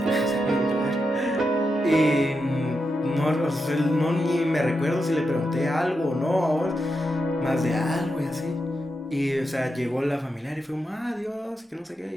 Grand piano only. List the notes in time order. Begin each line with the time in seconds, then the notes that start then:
Already playing: G#3 B3 C#4 D#4 A#4
0.05 G#3 B3 C#4 D#4 C#5
0.47 G#3 B3 C#4 D#4 A#4
1.38 G#3 B3 C#4 D#4 B4
1.91 G#3 C#4 D#4 E4 B4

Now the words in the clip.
Y no sé qué, y que. Y no, o sea, no ni me recuerdo si le pregunté algo o no, más de algo y así. Y, o sea, llegó la familiar y fue como, ah, Dios, que no sé qué,